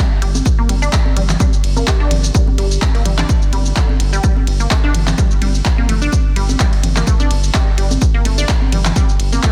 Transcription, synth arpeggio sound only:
0.22 G3
0.59 A#3
0.69 G3
0.82 D4
1.17 G3
1.40 G3
1.77 A#3
1.87 G3
2.00 D4
2.35 G3
2.58 G3
2.95 A#3
3.05 G3
3.18 D4
3.53 G3
3.76 D3
4.13 G3
4.24 G3
4.60 A#3
4.71 A3
4.84 D4
5.18 G3
5.42 G3
5.78 A#3
5.89 A3
6.02 D4
6.36 G3
6.60 G3
6.96 A#3
7.07 A3
7.20 D4
7.54 G3
7.78 G3
8.14 A#3
8.25 A3
8.38 D4
8.72 G3
8.96 G3
9.33 A#3
9.43 A3

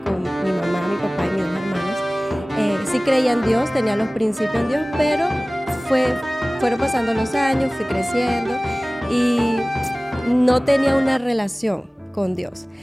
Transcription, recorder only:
0.25 D4
0.44 D#4
0.64 F4
1.00 D4
1.18 D#4
1.37 D#4
1.56 F4
1.74 G4 A4
2.49 D4
2.68 D#4
2.87 F4
3.06 D#4
3.25 D4
3.43 C4
4.38 D#5
4.57 D5 D#5
4.93 A5
5.12 G5
5.48 F5
5.67 F5
5.85 D#5 F5
6.23 D#5
6.61 G5
6.78 G5
6.96 A#5
7.16 A5
7.33 G5
7.52 F5
7.72 D#5
7.90 F5
8.27 G5
8.46 G5 A5
8.83 D#5
9.00 D5 D#5
9.38 A5
9.58 G5
9.95 F5
10.13 F5
10.69 D#5
11.05 D#5

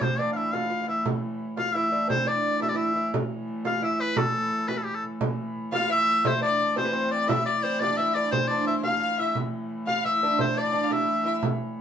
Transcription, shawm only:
0.03 C5
0.19 D5
0.33 E5 F5
0.54 F5
0.88 E5
1.58 F5
1.75 E5
2.10 C5
2.28 D5
2.62 E5
2.69 D5
2.76 E5
3.66 F5
3.84 E5
4.01 B4
4.17 A4
4.68 B4
4.77 A4
4.85 G4
4.95 A4
5.75 F5
5.92 E5
6.27 C5
6.42 D5
6.77 C5
7.12 D5
7.28 E5
7.45 D5
7.63 C5
7.80 D5
7.97 E5
8.14 D5
8.31 C5
8.48 D5
8.67 E5
8.84 F5
9.19 E5
9.88 F5
10.05 E5
10.40 C5
10.58 D5
10.92 E5

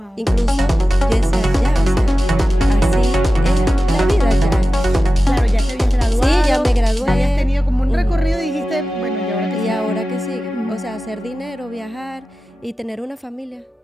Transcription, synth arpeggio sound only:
0.27 F#3
0.48 C#4
0.69 E3
0.80 F#3
1.01 C#4
1.23 E3
1.33 F#3
1.54 C#4
1.76 E3
1.86 F#3
2.08 C#4
2.29 E3
2.40 F#3
2.61 C#4
2.82 E3
2.93 F#3
3.14 C#4
3.35 E3
3.46 F#3
3.67 C#4
3.88 E3
3.99 F#3
4.20 C#4
4.42 E3
4.52 F#3
4.73 C#4
4.95 E3
5.05 F#3
5.27 C#4
7.08 F#3

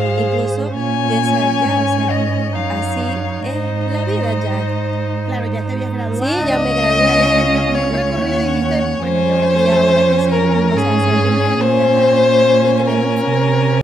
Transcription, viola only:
Already playing: G#4
0.77 C#4
2.53 D#4
3.50 D#4
6.38 C#4
9.02 C#4
10.75 C#4
11.60 C#4

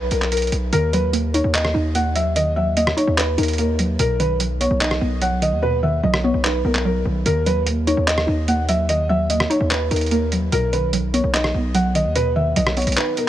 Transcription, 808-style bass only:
Already playing: B1
0.11 B1
0.52 B1
0.73 D#2
1.44 D#2
1.75 D#2
3.07 D#2
3.38 D#2
3.99 B1
4.71 B1
5.01 B1
5.52 D#2
6.03 B1
6.34 B1
6.65 B1
7.05 B1
7.26 D#2
7.97 D#2
8.28 D#2
9.61 D#2
9.91 D#2
10.52 B1
11.24 B1
11.54 B1
12.05 D#2
12.56 B1
12.87 B1

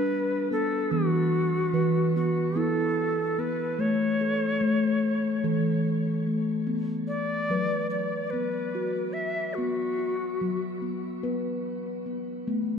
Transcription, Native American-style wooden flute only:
Already playing: B4
0.52 A4
0.92 F#4
2.16 F#4
2.58 A4
3.39 B4
3.80 C#5
7.08 D5
7.90 D5
8.30 B4
9.13 E5
9.54 F#4

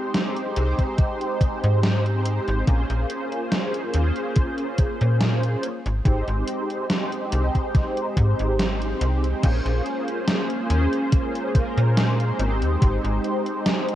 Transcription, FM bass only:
0.57 C2
1.64 G#2
2.48 G#1
2.68 A#1
2.90 A#1
3.94 D#2
5.01 A#2
5.86 G#1
6.05 G#1
6.28 G#1
7.33 C2
8.17 G#2
8.40 G#1
9.01 C2
9.44 A#1
9.66 A#1
10.70 D#2
11.77 A#2
12.39 G#1
12.62 D#2
12.82 G#1
13.04 G#1

